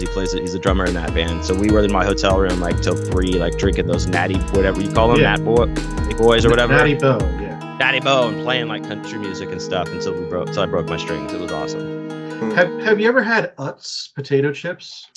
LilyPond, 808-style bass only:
\new Staff \with { instrumentName = "808-style bass" } { \clef bass \time 4/4 \key gis \minor \tempo 4 = 147 e,,16. dis,,16. r8. ais,,4 dis,4. | gis,,4. gis,,4 gis,4 gis,,8~ | gis,,8. gis,,8 b,16 gis,4 g,,8 gis,,8 r8 | dis,,4 r8 dis,,4 cis,,4 dis,,8 |
e,,16. dis,,16. r8. ais,,8 r2 | r1 | r1 | r1 | }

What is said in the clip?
He plays. He's a drummer in that band. So we were in my hotel room like till three, like drinking those natty whatever you call them, Yeah. nat boy, natty boys or whatever, Natty Boh, yeah. Natty Boh, and playing like country music and stuff until we broke. Until I broke my strings. It was awesome. Have Have you ever had Utz potato chips?